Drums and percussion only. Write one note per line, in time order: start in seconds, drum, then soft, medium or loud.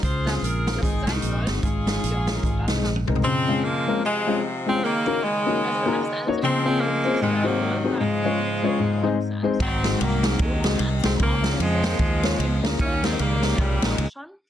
0.03 kick medium
0.03 closed hi-hat medium
0.27 snare loud
0.27 closed hi-hat medium
0.44 closed hi-hat medium
0.67 snare medium
0.67 closed hi-hat medium
0.83 kick loud
0.83 closed hi-hat medium
1.07 snare loud
1.07 closed hi-hat medium
1.22 closed hi-hat medium
1.47 snare loud
1.47 closed hi-hat medium
1.63 kick medium
1.63 closed hi-hat medium
1.87 snare loud
1.87 closed hi-hat medium
2.04 closed hi-hat medium
2.27 snare medium
2.27 closed hi-hat medium
2.43 kick medium
2.43 closed hi-hat medium
2.68 snare medium
2.68 closed hi-hat medium
2.84 snare soft
2.96 high tom soft
3.08 mid tom medium
3.16 floor tom medium
9.60 kick loud
9.60 ride bell medium
9.84 snare loud
9.84 ride bell medium
10.01 ride bell medium
10.23 snare loud
10.23 ride bell medium
10.39 kick loud
10.39 ride bell medium
10.64 snare loud
10.64 ride bell medium
10.79 ride bell medium
11.03 snare loud
11.03 ride bell medium
11.20 kick loud
11.20 ride bell medium
11.44 snare loud
11.44 ride bell medium
11.60 ride bell medium
11.84 snare loud
11.84 ride bell medium
11.99 kick loud
11.99 ride bell medium
12.23 snare loud
12.23 ride bell medium
12.40 ride bell medium
12.64 snare loud
12.64 ride bell medium
12.79 kick loud
12.79 ride bell medium
13.04 snare loud
13.04 ride bell medium
13.19 ride bell medium
13.43 snare loud
13.43 ride bell medium
13.58 kick loud
13.58 ride bell medium
13.82 snare loud
13.82 ride bell medium
13.98 ride bell medium